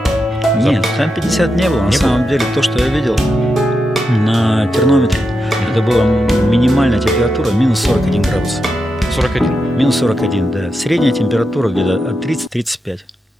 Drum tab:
HH |x-x-x-x-x-x-x-x-|x-x-x-x-x-x-x-x-|x-x-x-x-x-xxx-x-|----------------|
SD |----r-------r---|----r-------r---|--r-r-------r---|----------------|
BD |o---------o---o-|o---------o-----|o-------o-o---oo|----------------|